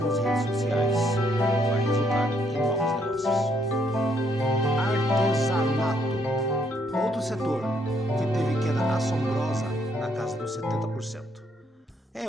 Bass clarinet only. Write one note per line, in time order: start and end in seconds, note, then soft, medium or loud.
0.01 0.17 D4 medium
0.25 0.41 B3 loud
0.71 0.87 D3 medium
0.94 1.10 E3 loud
1.40 1.56 G3 loud
1.86 2.02 D4 medium
2.09 2.25 B3 loud
2.56 2.72 D3 medium
2.79 2.95 E3 loud
3.25 3.41 G3 loud
3.71 3.87 C4 medium
3.94 4.10 A3 loud
4.40 4.56 C3 medium
4.63 4.79 D3 loud
5.09 5.25 G3 loud
5.55 5.71 C4 medium
5.78 5.94 A3 loud
6.24 6.40 C3 medium
6.47 6.63 D3 loud
6.93 7.09 F#3 loud
7.40 7.56 C4 medium
7.63 7.79 A3 medium
8.09 8.25 C3 medium
8.32 8.48 D3 medium
8.78 8.94 F#3 medium
9.25 9.41 C4 medium
9.47 9.63 A3 medium
9.93 10.09 C3 medium
10.16 10.32 D3 medium
10.63 10.84 E3 medium